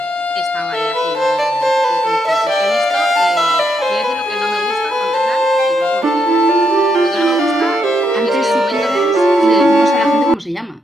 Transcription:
Already playing: F5
0.73 A4 E5
0.95 B4
1.17 C5 A5
1.39 D5
1.61 C5
1.84 B4
2.05 A4
2.27 E5
2.49 D5 G5
2.72 F5
2.92 F5 G5
3.16 A5
3.37 E5 B5
3.59 D5
3.81 C5 G#5
4.03 B4
4.25 G#4
4.70 A4
4.92 B4
5.13 C5 A5
5.58 G5
5.82 F5
6.03 D4 A4 A5
6.25 E4
6.49 F4 D5
6.71 G4
6.95 F4 G5
7.16 E4
7.39 D4 F5
7.62 A4
7.84 G4 C5 E5
8.06 A#4
8.28 A#4 C5 D5
8.50 D5
8.72 A4 C#5 E5
8.95 G4
9.16 F4 C#5 A5
9.39 E4
9.60 C#4
10.04 D4
10.25 E4

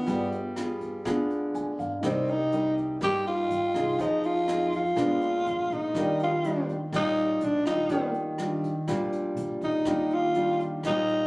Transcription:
Already playing: B3 F4
0.05 G1 G3 F4 G#4, kick, closed hi-hat
0.09 B4 D5
0.32 closed hi-hat
0.56 B3 F4 G#4, cross-stick, closed hi-hat
0.81 kick, closed hi-hat
1.05 D2 D3 B3 F4 G#4, kick, cross-stick, closed hi-hat
1.30 closed hi-hat
1.54 D2 G#5, closed hi-hat
1.79 G2 F5, kick, closed hi-hat
2.01 C2 C3 G3 A#3 D#4 G4 A#4, kick, cross-stick, closed hi-hat
2.06 C4 D5
2.28 D#4, closed hi-hat
2.52 G3 A#3 D#4, closed hi-hat
2.77 kick, closed hi-hat
3.01 G2 G3 A#3 D#4 G4, kick, cross-stick, closed hi-hat
3.26 F4, closed hi-hat
3.50 G2, closed hi-hat
3.74 C2 C4 D#4 G#4, kick, cross-stick, closed hi-hat
3.98 F2 F3 D#4 G#4 C5, kick, closed hi-hat
4.03 D#5
4.23 F4, closed hi-hat
4.48 C4 D#4 G#4, cross-stick, closed hi-hat
4.72 F4, kick, closed hi-hat
4.94 A#1 A#2 G#3 B3 D4 F4 G#4, kick, cross-stick, closed hi-hat
4.99 B4 D5
5.21 closed hi-hat
5.46 F2, closed hi-hat
5.70 A#1 D#4, kick, closed hi-hat
5.93 D#2 D#3 G3 D4 F4 G4 A#4, kick, cross-stick, closed hi-hat
5.99 D5
6.19 closed hi-hat
6.23 F4
6.44 G3 D4 F4, closed hi-hat
6.68 kick, closed hi-hat
6.93 A#1 A#2 G3 D#4 F4, kick, cross-stick, closed hi-hat
7.17 closed hi-hat
7.41 A#1 D4, closed hi-hat
7.65 D#2 G3 D#4 F4, kick, cross-stick, closed hi-hat
7.88 D#2 D#3 F4 G4 A#4, kick, closed hi-hat
7.94 D5
8.14 closed hi-hat
8.38 G3 D4 F4, cross-stick, closed hi-hat
8.63 kick, closed hi-hat
8.88 A#1 A#2 G3 D4 F4, kick, cross-stick, closed hi-hat
9.12 closed hi-hat
9.36 A#1, closed hi-hat
9.61 D#2 D#4, kick, closed hi-hat
9.85 D#2 D#3 G3 D4 F4, kick, cross-stick, closed hi-hat
10.10 closed hi-hat
10.14 F4
10.35 G3 D4 F4, closed hi-hat
10.59 kick, closed hi-hat
10.83 A#1 A#2 G3 D#4 F4, kick, cross-stick, closed hi-hat
11.08 closed hi-hat

